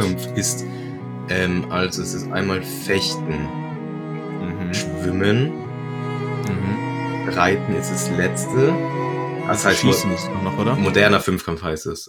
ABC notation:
X:1
M:3/4
L:1/16
Q:1/4=64
K:B
V:1 name="Cello"
F4 G4 F4 | B2 A2 G4 F4 | [K:G#m] G4 A4 G4 | B4 c4 A4 |]
V:2 name="Cello"
D2 C2 B,4 A,2 C2 | B,4 A,2 B,2 D2 A,2 | [K:G#m] B,4 C4 D4 | E2 F2 E4 =D2 ^E2 |]
V:3 name="Cello" clef=bass
F, D, F, D, F, D, F, D, F, E, F, E, | F, D, F, D, F, D, F, D, F, D, F, D, | [K:G#m] D,4 E,4 F,4 | E,4 E,2 F,2 G,4 |]
V:4 name="Cello" clef=bass
B,,4 B,,4 C,4 | D,4 D,4 D,4 | [K:G#m] B,,8 ^B,,4 | C,4 E,4 =D,4 |]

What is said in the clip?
Fünfkampf ist. Ähm, also es ist einmal Fechten, Mhm. Schwimmen, Mhm. Reiten ist das letzte. Das Also heißt, Schießen ist es doch noch, oder? moderner Fünfkampf heißt es.